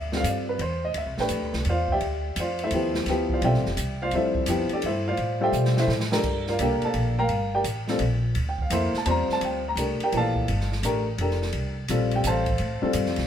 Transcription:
Already playing: D2 E5
0.12 G3 C4 F4 A4, snare
0.17 F5
0.23 G2, hi-hat pedal, ride
0.28 D5
0.49 B4
0.59 E2 C5, ride
0.85 D#5
0.94 D2 E5, ride
1.06 C2
1.18 A1 A3 D4 G4 B4 G5, snare
1.29 F2, hi-hat pedal, ride
1.42 D2
1.53 C2, snare
1.65 E2, ride
1.69 F4 C5 D5 F5
1.88 E5 G5, kick
1.93 G4 D5
2.00 D2, ride
2.36 F2 D5 F5, hi-hat pedal, ride
2.40 F4 C5
2.59 ride
2.64 E4 A4 C5 E5
2.71 D#2 F3 B3 E4 G4, ride
2.94 snare
3.06 D2 F3 B3 E4 G4, snare, ride
3.30 F4 D5 F5, kick
3.34 C5
3.42 B1 G3 C4 F4 G4 A4 D5 E5 G5, ride
3.54 A1, snare
3.66 F1, snare
3.77 C2, hi-hat pedal, ride
4.02 F4 C5 D5 F5
4.11 D2 F3 G3 C4 A4, ride
4.15 E4 C5 E5
4.35 kick
4.46 F2 F3 B3 E4 G4, hi-hat pedal, ride
4.69 muted upright bass stroke, ride
4.73 D4 G4 A4 D5
4.82 G2 E5, ride
4.86 E4 A4 C5
5.08 F4 C5 D5 F5
5.17 A2, ride
5.41 G3 F4 G4 A4 C5 D5 E5 G5
5.52 B2, hi-hat pedal
5.65 snare
5.77 E4 A4 C5 E5, snare
5.88 A2, snare
6.00 snare
6.12 D4 G4 A4 A#4, snare
6.23 G2, kick, crash
6.47 F4 A#4 D5 F5, snare
6.59 C2 A#3 D4 G4 A4 A#4 G5, hi-hat pedal, ride
6.63 D5
6.82 A4 D5 A5, muted upright bass stroke, ride
6.86 F5
6.94 A#1, ride
7.19 A#4 F5 G5 A#5
7.28 G1, ride
7.55 G4 A#4 D5 G5
7.64 A1, hi-hat pedal, ride
7.88 G3 C4 F4 A4, snare
7.99 A#1, ride
8.35 D2, ride
8.49 G5
8.59 F5, kick
8.70 F2 A#3 E4 A4 C5, hi-hat pedal, ride
8.75 E5
8.94 muted upright bass stroke, snare
8.98 A5
9.06 E2 G3 C4 F4 C5 A5, ride
9.10 A#5
9.29 muted upright bass stroke, snare
9.33 A5
9.41 D2 G5, ride
9.68 A#5
9.76 C2 A3 D4 G4 A#4, hi-hat pedal, ride
10.00 G5, muted upright bass stroke, ride
10.04 G4 A#4 D5
10.12 A#1 E3 F3 A#3 G4, ride
10.17 A4 D5 F5 A5
10.36 kick
10.48 G1, ride
10.60 snare
10.72 snare
10.83 A1 A3 D4 G4 A#4, hi-hat pedal, ride
11.18 F1 D4 G4 A4 A#4, ride
11.31 snare
11.42 snare
11.53 C2, ride
11.88 A#1 G3 C4 F4 A4, hi-hat pedal, ride
12.11 ride
12.16 G4 G5
12.24 A1 A4 F5 A5, hi-hat pedal, ride
12.28 C5
12.46 kick, ride
12.58 A2, ride
12.82 G3 C4 F4 A4, muted upright bass stroke
12.93 G2, hi-hat pedal, ride
13.06 F2, snare
13.16 C2, snare, ride

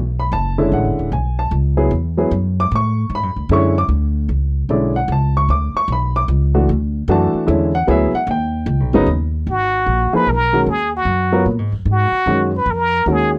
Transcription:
Already playing: B1
0.20 B5
0.32 F#1 A5
0.58 D3 G#3 C#4 E4
0.72 A1 F#5
0.85 F#1
0.99 D1
1.12 B1 G#5
1.39 A5
1.51 C#2
1.77 F#3 B3 E4 G#4
1.91 E2
2.17 F#3 B3 E4 G#4
2.31 F#2
2.60 D6
2.71 A2
2.76 C#6
3.10 G#2
3.15 B5
3.23 F#2
3.36 D2
3.49 F#2 D3 G#3 C#4 E4 C#6
3.78 D6
3.89 D2
4.29 C#2
4.69 B1 D3 G#3 C#4 E4 D5
4.96 F#5
5.08 C#2
5.12 A5
5.37 C#6
5.49 D2 D6
5.74 C#6, muted upright bass stroke
5.88 B1
5.92 B5
6.16 D6
6.28 C#2
6.54 E3 A3 D4 F#4
6.69 D2
7.08 F#2 E3 A3 D4 F#4 A5
7.34 muted upright bass stroke
7.47 E2 D3 G#3 C#4 E4
7.75 F#5
7.87 D2 F#3 B3 E4 G#4 E5
8.13 F#5, muted upright bass stroke
8.27 D#2
8.31 G5
8.66 C#2
8.80 B1
8.93 G1 C#3 F#3 B3 D#4
9.06 D#2
9.47 G#1
9.51 F#4
9.86 A#1
10.13 F3 A#3 D#4 G#4 B4, muted upright bass stroke
10.27 B1 A#4
10.53 D#3 G#3 C#4 F#4
10.66 D#2 G#4
10.96 F#4
11.05 F#2
11.32 F#3 B3 F4 A#4
11.46 A#2
11.59 G#2
11.72 F#2
11.85 G#2
11.92 F#4
12.12 muted upright bass stroke
12.26 F#2 D#3 G#3 C#4 F#4
12.57 B4
12.66 F2
12.70 A#4
13.06 D#2 D#3 G#3 C#4 F#4
13.12 G#4

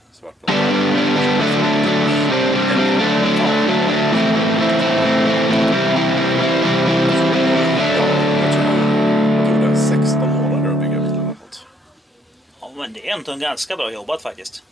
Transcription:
0.48 G2 D3 G3 B3 D4
0.71 G3 B3 D4
0.94 D3 G3 B3 D4
1.16 G2 D3 G3 B3 D4
1.39 D3 F#3 A3 D4
1.62 F#3 A3 D4
1.84 D3 F#3 A3
1.88 D4
2.07 F#3 A3 D4
2.30 C3 G3 C4 D4
2.53 G3 C4 D4
2.76 C3 G3 C4 D4
2.99 D3 F#3 A3 D4
3.22 D3 F#3 A3 D4
3.45 F#3 A3 D4
3.67 D3 F#3 A3 D4
3.89 F#3 A3 D4
4.12 A2 E3 A3 C4 E4
4.36 A3 C4 E4
4.58 E3 A3 C4 E4
4.81 A2 E3 A3 C4 E4
5.04 E3 A3 C4 E4
5.27 A3 C4 E4
5.49 A2 E3 A3 C4 E4
5.72 C3 E3 G3 C4 E4
5.94 C3 E3 G3 C4 E4
6.17 G3 C4 E4
6.39 E3 G3 C4 E4
6.62 E3 G3 C4 E4
6.66 C3
6.86 E3 G3 C4 E4
7.09 G3 C4 E4
7.32 C3 E3 G3 C4 E4
7.55 G3 C4 E4
7.77 D3 F#3 A3
7.81 D4

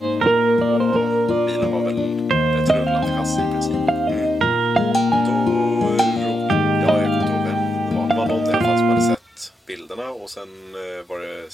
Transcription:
Already playing: G#2 A#3 D#4 G#4 C5
0.21 A#2 A#4
0.27 A#4
0.58 A#3 D5
0.80 C5
0.93 D4 A#4
1.28 F4 D5
1.62 A#3
1.97 D4
2.31 D#2 C5
2.67 C4 D#5
2.87 F5
3.02 D#4 G5
3.38 G4
3.73 C4
3.88 F5
4.07 D#4 D#5
4.41 A#2 A#4
4.76 G#3 F5
4.94 A#3 G5
5.12 D4 G#5
5.46 F4
5.81 G#3
5.98 A#3 G5
6.16 D4 F5
6.50 G#2 D#3 A#3 D#4 G4
6.86 A#3 D#5
7.05 F5
7.20 D#4 G5
7.91 A#3
8.11 F5
8.26 D#4 D#5
8.54 G4
8.60 A#2 F4
8.65 F5
8.97 A#3

